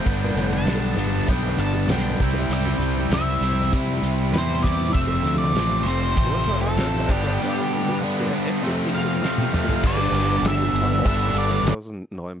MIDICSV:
0, 0, Header, 1, 5, 480
1, 0, Start_track
1, 0, Tempo, 610376
1, 49, Time_signature, 4, 2, 24, 8
1, 9244, End_track
2, 0, Start_track
2, 0, Title_t, "Lead electric guitar"
2, 0, Program_c, 0, 29
2, 0, Note_on_c, 0, 79, 83
2, 372, Note_off_c, 0, 79, 0
2, 418, Note_on_c, 0, 81, 98
2, 1012, Note_off_c, 0, 81, 0
2, 1015, Note_on_c, 0, 79, 95
2, 1237, Note_off_c, 0, 79, 0
2, 1263, Note_on_c, 0, 81, 91
2, 1501, Note_off_c, 0, 81, 0
2, 1504, Note_on_c, 0, 79, 83
2, 1985, Note_off_c, 0, 79, 0
2, 1995, Note_on_c, 0, 79, 92
2, 2433, Note_off_c, 0, 79, 0
2, 2467, Note_on_c, 0, 76, 61
2, 2909, Note_off_c, 0, 76, 0
2, 3412, Note_on_c, 0, 72, 86
2, 3638, Note_on_c, 0, 74, 84
2, 3660, Note_off_c, 0, 72, 0
2, 3874, Note_off_c, 0, 74, 0
2, 3877, Note_on_c, 0, 76, 100
2, 4227, Note_off_c, 0, 76, 0
2, 4231, Note_on_c, 0, 74, 89
2, 4585, Note_on_c, 0, 72, 92
2, 4614, Note_off_c, 0, 74, 0
2, 5169, Note_off_c, 0, 72, 0
2, 5200, Note_on_c, 0, 69, 83
2, 5579, Note_off_c, 0, 69, 0
2, 5581, Note_on_c, 0, 67, 68
2, 6267, Note_off_c, 0, 67, 0
2, 7035, Note_on_c, 0, 77, 80
2, 7757, Note_off_c, 0, 77, 0
2, 7760, Note_on_c, 0, 74, 87
2, 8235, Note_off_c, 0, 74, 0
2, 8238, Note_on_c, 0, 76, 79
2, 8697, Note_off_c, 0, 76, 0
2, 8707, Note_on_c, 0, 76, 95
2, 8946, Note_off_c, 0, 76, 0
2, 8951, Note_on_c, 0, 74, 84
2, 9181, Note_off_c, 0, 74, 0
2, 9190, Note_on_c, 0, 74, 85
2, 9244, Note_off_c, 0, 74, 0
2, 9244, End_track
3, 0, Start_track
3, 0, Title_t, "Overdriven electric guitar"
3, 0, Program_c, 1, 29
3, 39, Note_on_c, 1, 43, 81
3, 42, Note_on_c, 1, 50, 94
3, 46, Note_on_c, 1, 55, 92
3, 51, Note_on_c, 1, 59, 83
3, 54, Note_on_c, 1, 62, 97
3, 506, Note_off_c, 1, 43, 0
3, 514, Note_off_c, 1, 50, 0
3, 515, Note_on_c, 1, 43, 68
3, 523, Note_on_c, 1, 50, 80
3, 525, Note_off_c, 1, 59, 0
3, 525, Note_off_c, 1, 62, 0
3, 528, Note_off_c, 1, 55, 0
3, 531, Note_on_c, 1, 55, 73
3, 534, Note_on_c, 1, 59, 83
3, 535, Note_on_c, 1, 62, 80
3, 758, Note_off_c, 1, 43, 0
3, 764, Note_off_c, 1, 50, 0
3, 768, Note_on_c, 1, 43, 75
3, 771, Note_off_c, 1, 59, 0
3, 772, Note_off_c, 1, 55, 0
3, 773, Note_on_c, 1, 50, 71
3, 775, Note_off_c, 1, 62, 0
3, 776, Note_on_c, 1, 55, 70
3, 780, Note_on_c, 1, 59, 80
3, 784, Note_on_c, 1, 62, 81
3, 1000, Note_off_c, 1, 43, 0
3, 1007, Note_off_c, 1, 50, 0
3, 1009, Note_on_c, 1, 43, 82
3, 1013, Note_off_c, 1, 59, 0
3, 1016, Note_on_c, 1, 50, 89
3, 1017, Note_off_c, 1, 55, 0
3, 1017, Note_off_c, 1, 62, 0
3, 1020, Note_on_c, 1, 55, 99
3, 1023, Note_on_c, 1, 59, 96
3, 1026, Note_on_c, 1, 62, 99
3, 1487, Note_off_c, 1, 43, 0
3, 1491, Note_off_c, 1, 50, 0
3, 1496, Note_on_c, 1, 43, 73
3, 1499, Note_off_c, 1, 59, 0
3, 1500, Note_on_c, 1, 50, 78
3, 1501, Note_off_c, 1, 55, 0
3, 1504, Note_on_c, 1, 55, 76
3, 1505, Note_off_c, 1, 62, 0
3, 1508, Note_on_c, 1, 59, 86
3, 1514, Note_on_c, 1, 62, 78
3, 1720, Note_off_c, 1, 43, 0
3, 1722, Note_off_c, 1, 50, 0
3, 1726, Note_off_c, 1, 59, 0
3, 1729, Note_off_c, 1, 62, 0
3, 1737, Note_off_c, 1, 55, 0
3, 1739, Note_on_c, 1, 48, 80
3, 1741, Note_on_c, 1, 55, 82
3, 1746, Note_on_c, 1, 60, 82
3, 1748, Note_on_c, 1, 64, 101
3, 1968, Note_off_c, 1, 48, 0
3, 1978, Note_on_c, 1, 48, 83
3, 1982, Note_off_c, 1, 55, 0
3, 1982, Note_off_c, 1, 64, 0
3, 1984, Note_off_c, 1, 60, 0
3, 1985, Note_on_c, 1, 55, 87
3, 1987, Note_on_c, 1, 60, 88
3, 1992, Note_on_c, 1, 64, 102
3, 2452, Note_off_c, 1, 48, 0
3, 2461, Note_off_c, 1, 55, 0
3, 2462, Note_on_c, 1, 48, 75
3, 2464, Note_off_c, 1, 64, 0
3, 2465, Note_on_c, 1, 55, 78
3, 2471, Note_off_c, 1, 60, 0
3, 2473, Note_on_c, 1, 64, 85
3, 2474, Note_on_c, 1, 60, 78
3, 2689, Note_off_c, 1, 48, 0
3, 2698, Note_on_c, 1, 48, 76
3, 2702, Note_off_c, 1, 55, 0
3, 2705, Note_off_c, 1, 60, 0
3, 2705, Note_off_c, 1, 64, 0
3, 2705, Note_on_c, 1, 55, 78
3, 2714, Note_on_c, 1, 60, 80
3, 2714, Note_on_c, 1, 64, 79
3, 2926, Note_off_c, 1, 48, 0
3, 2936, Note_on_c, 1, 48, 89
3, 2939, Note_off_c, 1, 60, 0
3, 2942, Note_off_c, 1, 55, 0
3, 2942, Note_off_c, 1, 64, 0
3, 2945, Note_on_c, 1, 55, 93
3, 2949, Note_on_c, 1, 60, 99
3, 2951, Note_on_c, 1, 64, 103
3, 3410, Note_off_c, 1, 48, 0
3, 3419, Note_on_c, 1, 48, 76
3, 3420, Note_off_c, 1, 55, 0
3, 3420, Note_off_c, 1, 60, 0
3, 3422, Note_off_c, 1, 64, 0
3, 3423, Note_on_c, 1, 55, 79
3, 3429, Note_on_c, 1, 60, 80
3, 3431, Note_on_c, 1, 64, 79
3, 3646, Note_off_c, 1, 48, 0
3, 3652, Note_off_c, 1, 60, 0
3, 3656, Note_on_c, 1, 48, 68
3, 3657, Note_off_c, 1, 55, 0
3, 3658, Note_off_c, 1, 64, 0
3, 3660, Note_on_c, 1, 55, 76
3, 3662, Note_on_c, 1, 60, 78
3, 3668, Note_on_c, 1, 64, 89
3, 3881, Note_off_c, 1, 48, 0
3, 3884, Note_off_c, 1, 60, 0
3, 3887, Note_off_c, 1, 64, 0
3, 3889, Note_on_c, 1, 41, 84
3, 3894, Note_on_c, 1, 48, 98
3, 3899, Note_off_c, 1, 55, 0
3, 3902, Note_on_c, 1, 53, 92
3, 3905, Note_on_c, 1, 57, 97
3, 3909, Note_on_c, 1, 60, 89
3, 4364, Note_off_c, 1, 41, 0
3, 4370, Note_off_c, 1, 48, 0
3, 4374, Note_on_c, 1, 41, 73
3, 4377, Note_off_c, 1, 53, 0
3, 4380, Note_off_c, 1, 57, 0
3, 4380, Note_on_c, 1, 48, 74
3, 4383, Note_off_c, 1, 60, 0
3, 4386, Note_on_c, 1, 53, 84
3, 4389, Note_on_c, 1, 57, 87
3, 4393, Note_on_c, 1, 60, 81
3, 4602, Note_off_c, 1, 41, 0
3, 4602, Note_off_c, 1, 48, 0
3, 4608, Note_off_c, 1, 53, 0
3, 4611, Note_on_c, 1, 41, 66
3, 4612, Note_on_c, 1, 48, 72
3, 4616, Note_off_c, 1, 57, 0
3, 4617, Note_on_c, 1, 53, 72
3, 4621, Note_off_c, 1, 60, 0
3, 4625, Note_on_c, 1, 57, 75
3, 4630, Note_on_c, 1, 60, 79
3, 4838, Note_off_c, 1, 41, 0
3, 4845, Note_off_c, 1, 48, 0
3, 4847, Note_on_c, 1, 41, 82
3, 4849, Note_off_c, 1, 53, 0
3, 4854, Note_off_c, 1, 57, 0
3, 4854, Note_on_c, 1, 48, 96
3, 4855, Note_off_c, 1, 60, 0
3, 4858, Note_on_c, 1, 53, 98
3, 4863, Note_on_c, 1, 57, 89
3, 4865, Note_on_c, 1, 60, 94
3, 5325, Note_off_c, 1, 41, 0
3, 5334, Note_off_c, 1, 48, 0
3, 5335, Note_on_c, 1, 41, 76
3, 5337, Note_off_c, 1, 53, 0
3, 5343, Note_off_c, 1, 57, 0
3, 5344, Note_off_c, 1, 60, 0
3, 5344, Note_on_c, 1, 48, 72
3, 5346, Note_on_c, 1, 53, 70
3, 5352, Note_on_c, 1, 57, 74
3, 5354, Note_on_c, 1, 60, 79
3, 5561, Note_off_c, 1, 41, 0
3, 5565, Note_off_c, 1, 48, 0
3, 5567, Note_off_c, 1, 53, 0
3, 5570, Note_off_c, 1, 57, 0
3, 5571, Note_off_c, 1, 60, 0
3, 5585, Note_on_c, 1, 43, 75
3, 5585, Note_on_c, 1, 50, 85
3, 5591, Note_on_c, 1, 55, 87
3, 5597, Note_on_c, 1, 62, 97
3, 5599, Note_on_c, 1, 59, 90
3, 5814, Note_off_c, 1, 43, 0
3, 5820, Note_off_c, 1, 50, 0
3, 5821, Note_off_c, 1, 55, 0
3, 5823, Note_on_c, 1, 43, 91
3, 5828, Note_off_c, 1, 59, 0
3, 5830, Note_on_c, 1, 50, 99
3, 5830, Note_on_c, 1, 55, 97
3, 5834, Note_off_c, 1, 62, 0
3, 5838, Note_on_c, 1, 59, 97
3, 5843, Note_on_c, 1, 62, 104
3, 6293, Note_off_c, 1, 43, 0
3, 6302, Note_on_c, 1, 43, 67
3, 6305, Note_off_c, 1, 50, 0
3, 6305, Note_off_c, 1, 55, 0
3, 6311, Note_off_c, 1, 59, 0
3, 6314, Note_on_c, 1, 50, 70
3, 6315, Note_on_c, 1, 55, 74
3, 6318, Note_off_c, 1, 62, 0
3, 6320, Note_on_c, 1, 59, 80
3, 6327, Note_on_c, 1, 62, 80
3, 6538, Note_off_c, 1, 43, 0
3, 6543, Note_off_c, 1, 50, 0
3, 6546, Note_off_c, 1, 55, 0
3, 6548, Note_on_c, 1, 43, 71
3, 6550, Note_off_c, 1, 59, 0
3, 6552, Note_on_c, 1, 50, 73
3, 6554, Note_off_c, 1, 62, 0
3, 6556, Note_on_c, 1, 55, 83
3, 6559, Note_on_c, 1, 59, 84
3, 6563, Note_on_c, 1, 62, 80
3, 6767, Note_off_c, 1, 43, 0
3, 6769, Note_off_c, 1, 50, 0
3, 6771, Note_off_c, 1, 55, 0
3, 6773, Note_off_c, 1, 59, 0
3, 6775, Note_off_c, 1, 62, 0
3, 6782, Note_on_c, 1, 41, 85
3, 6789, Note_on_c, 1, 48, 92
3, 6790, Note_on_c, 1, 53, 86
3, 6795, Note_on_c, 1, 57, 93
3, 6801, Note_on_c, 1, 60, 99
3, 7248, Note_off_c, 1, 41, 0
3, 7255, Note_off_c, 1, 48, 0
3, 7257, Note_on_c, 1, 41, 75
3, 7258, Note_off_c, 1, 53, 0
3, 7260, Note_off_c, 1, 57, 0
3, 7264, Note_on_c, 1, 48, 79
3, 7267, Note_off_c, 1, 60, 0
3, 7268, Note_on_c, 1, 53, 79
3, 7269, Note_on_c, 1, 57, 80
3, 7277, Note_on_c, 1, 60, 72
3, 7491, Note_off_c, 1, 41, 0
3, 7493, Note_off_c, 1, 48, 0
3, 7499, Note_off_c, 1, 53, 0
3, 7500, Note_on_c, 1, 41, 68
3, 7502, Note_off_c, 1, 57, 0
3, 7502, Note_on_c, 1, 48, 74
3, 7508, Note_off_c, 1, 60, 0
3, 7508, Note_on_c, 1, 53, 74
3, 7512, Note_on_c, 1, 57, 83
3, 7517, Note_on_c, 1, 60, 80
3, 7723, Note_off_c, 1, 41, 0
3, 7724, Note_off_c, 1, 48, 0
3, 7727, Note_off_c, 1, 53, 0
3, 7728, Note_off_c, 1, 57, 0
3, 7731, Note_off_c, 1, 60, 0
3, 7734, Note_on_c, 1, 43, 87
3, 7743, Note_on_c, 1, 50, 91
3, 7752, Note_on_c, 1, 55, 87
3, 7755, Note_on_c, 1, 59, 97
3, 7763, Note_on_c, 1, 62, 101
3, 8673, Note_off_c, 1, 43, 0
3, 8682, Note_off_c, 1, 50, 0
3, 8682, Note_on_c, 1, 43, 80
3, 8686, Note_off_c, 1, 55, 0
3, 8688, Note_off_c, 1, 59, 0
3, 8691, Note_on_c, 1, 50, 76
3, 8692, Note_off_c, 1, 62, 0
3, 8700, Note_on_c, 1, 55, 88
3, 8705, Note_on_c, 1, 59, 78
3, 8713, Note_on_c, 1, 62, 94
3, 9244, Note_off_c, 1, 43, 0
3, 9244, Note_off_c, 1, 50, 0
3, 9244, Note_off_c, 1, 55, 0
3, 9244, Note_off_c, 1, 59, 0
3, 9244, Note_off_c, 1, 62, 0
3, 9244, End_track
4, 0, Start_track
4, 0, Title_t, "Fingered electric bass"
4, 0, Program_c, 2, 33
4, 47, Note_on_c, 2, 31, 78
4, 267, Note_off_c, 2, 31, 0
4, 271, Note_on_c, 2, 29, 78
4, 499, Note_off_c, 2, 29, 0
4, 515, Note_on_c, 2, 35, 82
4, 741, Note_off_c, 2, 35, 0
4, 753, Note_on_c, 2, 31, 77
4, 980, Note_off_c, 2, 31, 0
4, 1008, Note_on_c, 2, 35, 77
4, 1229, Note_off_c, 2, 35, 0
4, 1233, Note_on_c, 2, 31, 78
4, 1461, Note_off_c, 2, 31, 0
4, 1471, Note_on_c, 2, 35, 85
4, 1700, Note_off_c, 2, 35, 0
4, 1724, Note_on_c, 2, 36, 78
4, 1947, Note_off_c, 2, 36, 0
4, 1956, Note_on_c, 2, 36, 81
4, 2183, Note_off_c, 2, 36, 0
4, 2188, Note_on_c, 2, 36, 80
4, 2419, Note_off_c, 2, 36, 0
4, 2439, Note_on_c, 2, 36, 82
4, 2665, Note_off_c, 2, 36, 0
4, 2682, Note_on_c, 2, 36, 79
4, 2907, Note_off_c, 2, 36, 0
4, 2929, Note_on_c, 2, 48, 77
4, 3150, Note_off_c, 2, 48, 0
4, 3162, Note_on_c, 2, 36, 82
4, 3387, Note_off_c, 2, 36, 0
4, 3401, Note_on_c, 2, 40, 88
4, 3857, Note_off_c, 2, 40, 0
4, 3883, Note_on_c, 2, 29, 77
4, 4108, Note_off_c, 2, 29, 0
4, 4116, Note_on_c, 2, 38, 79
4, 4344, Note_off_c, 2, 38, 0
4, 4351, Note_on_c, 2, 33, 85
4, 4581, Note_off_c, 2, 33, 0
4, 4596, Note_on_c, 2, 29, 83
4, 4824, Note_off_c, 2, 29, 0
4, 4849, Note_on_c, 2, 33, 82
4, 5071, Note_off_c, 2, 33, 0
4, 5083, Note_on_c, 2, 29, 75
4, 5308, Note_off_c, 2, 29, 0
4, 5320, Note_on_c, 2, 33, 87
4, 5546, Note_off_c, 2, 33, 0
4, 5571, Note_on_c, 2, 31, 79
4, 5792, Note_off_c, 2, 31, 0
4, 7732, Note_on_c, 2, 31, 87
4, 7954, Note_off_c, 2, 31, 0
4, 7958, Note_on_c, 2, 31, 90
4, 8191, Note_off_c, 2, 31, 0
4, 8199, Note_on_c, 2, 31, 89
4, 8430, Note_off_c, 2, 31, 0
4, 8440, Note_on_c, 2, 31, 84
4, 8671, Note_off_c, 2, 31, 0
4, 8692, Note_on_c, 2, 31, 85
4, 8911, Note_off_c, 2, 31, 0
4, 8916, Note_on_c, 2, 31, 89
4, 9144, Note_off_c, 2, 31, 0
4, 9149, Note_on_c, 2, 31, 91
4, 9244, Note_off_c, 2, 31, 0
4, 9244, End_track
5, 0, Start_track
5, 0, Title_t, "Drums"
5, 50, Note_on_c, 9, 36, 97
5, 50, Note_on_c, 9, 42, 70
5, 128, Note_off_c, 9, 42, 0
5, 129, Note_off_c, 9, 36, 0
5, 294, Note_on_c, 9, 42, 52
5, 303, Note_on_c, 9, 38, 28
5, 373, Note_off_c, 9, 42, 0
5, 381, Note_off_c, 9, 38, 0
5, 527, Note_on_c, 9, 42, 70
5, 536, Note_on_c, 9, 38, 96
5, 606, Note_off_c, 9, 42, 0
5, 614, Note_off_c, 9, 38, 0
5, 775, Note_on_c, 9, 42, 53
5, 853, Note_off_c, 9, 42, 0
5, 1009, Note_on_c, 9, 42, 68
5, 1011, Note_on_c, 9, 36, 97
5, 1087, Note_off_c, 9, 42, 0
5, 1090, Note_off_c, 9, 36, 0
5, 1248, Note_on_c, 9, 42, 55
5, 1327, Note_off_c, 9, 42, 0
5, 1486, Note_on_c, 9, 42, 82
5, 1495, Note_on_c, 9, 38, 101
5, 1565, Note_off_c, 9, 42, 0
5, 1573, Note_off_c, 9, 38, 0
5, 1732, Note_on_c, 9, 36, 94
5, 1733, Note_on_c, 9, 42, 54
5, 1811, Note_off_c, 9, 36, 0
5, 1812, Note_off_c, 9, 42, 0
5, 1863, Note_on_c, 9, 38, 28
5, 1942, Note_off_c, 9, 38, 0
5, 1975, Note_on_c, 9, 42, 79
5, 2054, Note_off_c, 9, 42, 0
5, 2105, Note_on_c, 9, 38, 28
5, 2183, Note_off_c, 9, 38, 0
5, 2216, Note_on_c, 9, 42, 58
5, 2294, Note_off_c, 9, 42, 0
5, 2450, Note_on_c, 9, 42, 80
5, 2459, Note_on_c, 9, 38, 102
5, 2529, Note_off_c, 9, 42, 0
5, 2537, Note_off_c, 9, 38, 0
5, 2696, Note_on_c, 9, 42, 58
5, 2774, Note_off_c, 9, 42, 0
5, 2933, Note_on_c, 9, 36, 97
5, 2936, Note_on_c, 9, 42, 76
5, 3012, Note_off_c, 9, 36, 0
5, 3015, Note_off_c, 9, 42, 0
5, 3175, Note_on_c, 9, 42, 55
5, 3254, Note_off_c, 9, 42, 0
5, 3417, Note_on_c, 9, 42, 81
5, 3426, Note_on_c, 9, 38, 98
5, 3496, Note_off_c, 9, 42, 0
5, 3504, Note_off_c, 9, 38, 0
5, 3651, Note_on_c, 9, 36, 79
5, 3653, Note_on_c, 9, 42, 54
5, 3730, Note_off_c, 9, 36, 0
5, 3732, Note_off_c, 9, 42, 0
5, 3888, Note_on_c, 9, 42, 70
5, 3890, Note_on_c, 9, 36, 101
5, 3967, Note_off_c, 9, 42, 0
5, 3969, Note_off_c, 9, 36, 0
5, 4124, Note_on_c, 9, 42, 56
5, 4133, Note_on_c, 9, 38, 28
5, 4203, Note_off_c, 9, 42, 0
5, 4211, Note_off_c, 9, 38, 0
5, 4369, Note_on_c, 9, 42, 72
5, 4378, Note_on_c, 9, 38, 99
5, 4448, Note_off_c, 9, 42, 0
5, 4457, Note_off_c, 9, 38, 0
5, 4609, Note_on_c, 9, 42, 54
5, 4688, Note_off_c, 9, 42, 0
5, 4852, Note_on_c, 9, 42, 72
5, 4854, Note_on_c, 9, 36, 99
5, 4931, Note_off_c, 9, 42, 0
5, 4932, Note_off_c, 9, 36, 0
5, 5095, Note_on_c, 9, 42, 52
5, 5174, Note_off_c, 9, 42, 0
5, 5329, Note_on_c, 9, 42, 80
5, 5338, Note_on_c, 9, 38, 104
5, 5408, Note_off_c, 9, 42, 0
5, 5416, Note_off_c, 9, 38, 0
5, 5574, Note_on_c, 9, 42, 56
5, 5575, Note_on_c, 9, 36, 94
5, 5653, Note_off_c, 9, 42, 0
5, 5654, Note_off_c, 9, 36, 0
5, 7273, Note_on_c, 9, 38, 55
5, 7351, Note_off_c, 9, 38, 0
5, 7377, Note_on_c, 9, 48, 56
5, 7456, Note_off_c, 9, 48, 0
5, 7503, Note_on_c, 9, 45, 73
5, 7581, Note_off_c, 9, 45, 0
5, 7620, Note_on_c, 9, 43, 73
5, 7699, Note_off_c, 9, 43, 0
5, 7732, Note_on_c, 9, 49, 119
5, 7737, Note_on_c, 9, 36, 116
5, 7811, Note_off_c, 9, 49, 0
5, 7815, Note_off_c, 9, 36, 0
5, 7978, Note_on_c, 9, 51, 67
5, 8057, Note_off_c, 9, 51, 0
5, 8216, Note_on_c, 9, 51, 93
5, 8224, Note_on_c, 9, 38, 110
5, 8294, Note_off_c, 9, 51, 0
5, 8303, Note_off_c, 9, 38, 0
5, 8460, Note_on_c, 9, 51, 71
5, 8539, Note_off_c, 9, 51, 0
5, 8588, Note_on_c, 9, 38, 32
5, 8667, Note_off_c, 9, 38, 0
5, 8696, Note_on_c, 9, 36, 106
5, 8700, Note_on_c, 9, 51, 89
5, 8774, Note_off_c, 9, 36, 0
5, 8779, Note_off_c, 9, 51, 0
5, 8939, Note_on_c, 9, 51, 71
5, 9017, Note_off_c, 9, 51, 0
5, 9174, Note_on_c, 9, 51, 100
5, 9183, Note_on_c, 9, 38, 113
5, 9244, Note_off_c, 9, 38, 0
5, 9244, Note_off_c, 9, 51, 0
5, 9244, End_track
0, 0, End_of_file